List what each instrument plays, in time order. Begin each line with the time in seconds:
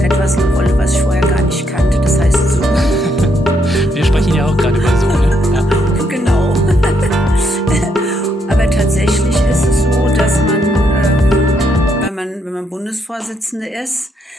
Already playing: fingered electric bass C2, tine electric piano C3 A#3 D#4 D5
0.10 kalimba D5, cross-stick, shaker
0.27 shaker
0.37 fingered electric bass C2, tine electric piano C3 A#3 D#4 D5, kalimba G4, kick, shaker
0.55 shaker
0.66 kalimba A#4, kick, shaker
0.94 kalimba D5, shaker
1.11 shaker
1.22 kalimba G4, cross-stick, low conga, shaker
1.38 low conga, shaker
1.50 kalimba A#4, shaker
1.67 shaker
1.77 fingered electric bass C2, tine electric piano C3 A#3 D#4 D5, kalimba D5, kick, shaker
2.06 kalimba G4, low conga, shaker
2.22 kick, shaker
2.34 kalimba A#4, cross-stick, shaker
2.50 cross-stick, shaker
2.61 fingered electric bass C2, tine electric piano C3 A#3 D#4 D5, kalimba D5, shaker
2.78 kick, shaker
2.90 kalimba G4, shaker
3.18 fingered electric bass G1, kalimba A#4, low conga, shaker
3.35 shaker
3.46 fingered electric bass F2, kalimba D5, cross-stick, shaker
3.63 shaker
3.74 fingered electric bass G1, kalimba G4, shaker
3.91 shaker
4.00 fingered electric bass G1, tine electric piano G3 F4 A#4 A5, kalimba G4, kick, shaker
4.31 kalimba A#4, low conga, shaker
4.48 shaker
4.59 kalimba F4, cross-stick, shaker
4.75 shaker
4.85 fingered electric bass G1, tine electric piano G3 F4 A#4 A5, kalimba G4, kick, shaker
5.04 shaker
5.15 kalimba A#4, kick, shaker
5.43 kalimba F4, shaker
5.60 shaker
5.71 kalimba G4, cross-stick, low conga, shaker
5.87 low conga, shaker
5.99 kalimba A#4, shaker
6.16 shaker
6.25 fingered electric bass G1, tine electric piano G3 F4 A#4 A5, kalimba F4, kick, shaker
6.55 kalimba G4, low conga, shaker
6.71 kick, shaker
6.83 kalimba A#4, cross-stick, shaker
6.99 cross-stick, shaker
7.10 fingered electric bass G1, tine electric piano G3 F4 A#4 A5, kalimba F4, shaker
7.27 kick, shaker
7.39 kalimba G4, shaker
7.67 fingered electric bass A#1, kalimba A#4, low conga, shaker
7.84 shaker
7.95 kalimba F4, cross-stick, shaker
8.12 shaker
8.23 kalimba G4, shaker
8.40 shaker
8.50 fingered electric bass C2, tine electric piano C3 A#3 D#4 D5, ambient pad C3 A#3 D#4 D5, kalimba D5, synth texture A5, kick, shaker
8.79 kalimba G4, low conga, shaker
8.96 shaker
9.07 kalimba A#4, cross-stick, high conga, shaker
9.24 shaker
9.33 fingered electric bass C2, tine electric piano C3 A#3 D#4 D5, kalimba D5, kick, shaker
9.51 low conga, shaker
9.63 kalimba G4, kick, shaker
9.79 high conga
9.91 kalimba A#4, shaker
10.08 shaker
10.19 kalimba D5, cross-stick, low conga, shaker
10.35 low conga, shaker
10.47 kalimba G4, shaker
10.62 high conga, shaker
10.73 fingered electric bass C2, tine electric piano C3 A#3 D#4 D5, ambient pad C4, kalimba A#4, kick, shaker
11.03 kalimba D5, low conga, shaker
11.19 kick, shaker
11.31 kalimba G4, cross-stick, high conga, shaker
11.47 cross-stick, shaker
11.58 fingered electric bass C2, tine electric piano C3 A#3 D#4 D5, kalimba A#4, shaker
11.75 kick, low conga, shaker
11.87 kalimba D5, shaker
12.03 high conga